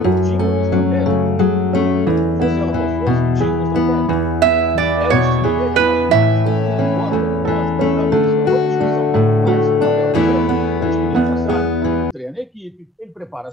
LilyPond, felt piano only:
\new Staff \with { instrumentName = "Felt piano" } { \time 6/8 \key e \mixolydian \tempo 4. = 59 fis8 a8 cis'8 a8 gis'8 cis'8 | e8 b8 e'8 b8 gis'8 e'8 | e8 b8 e'8 b8 gis'8 e'8 | e8 a8 cis'8 a8 a'8 cis'8 |
a8 a8 d'8 a8 fis'8 d'8 | e8 b8 e'8 b8 gis'8 e'8 | }